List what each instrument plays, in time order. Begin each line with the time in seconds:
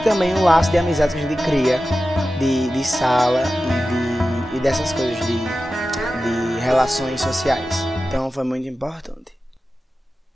Already playing: tanpura E2 B2 E3
0.10 sitar E4, tabla na
0.26 tanpura E2
0.35 sitar D#4, tabla tin, tabla ge
0.62 sitar B3, tabla na, tabla ge
0.81 tanpura B2
0.86 sitar E4
1.13 sitar E4
1.36 tanpura E3, sitar D#4, tabla na
1.64 sitar E4, tabla na
1.84 sitar E4
1.90 tanpura E3, sitar D#4, tabla tin, tabla ge
2.16 sitar B3, tabla na, tabla ge
2.43 sitar E4
2.48 tanpura E2
2.68 sitar E4
2.93 sitar D#4, tabla na
3.02 tanpura B2
3.18 sitar E4, tabla na
3.44 sitar D#4, tabla tin, tabla ge
3.56 tanpura E3
3.68 tanpura B2, sitar B3 E4, tabla tin, tabla ge
3.95 sitar E4
4.20 tanpura E3, sitar E4, tabla na, tabla ge
4.45 sitar E4, tabla ge
4.71 sitar D#4, tabla na, tabla ge
4.78 tanpura E3
4.96 sitar E4
5.21 sitar E4, tabla tin, tabla ge
5.32 tanpura E2
5.46 sitar B3
5.72 sitar G#3, tabla te
5.84 tanpura B2, tabla te
5.96 sitar B3, tabla ke
6.10 tabla te
6.21 sitar E4, tabla tin
6.41 tanpura E3
6.46 sitar E4
6.70 sitar G#4, tabla te
6.95 tanpura E3, sitar E4, tabla te
7.20 sitar F#4, tabla na, tabla ge
7.45 tanpura E2, sitar E4, tabla te
7.71 sitar E4, tabla na, tabla ge
7.96 sitar E4, tabla ge
8.01 tanpura B2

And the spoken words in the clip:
também um laço de amizade que a gente cria de, de sala e, de, e dessas coisas de, de relações sociais. Então foi muito importante.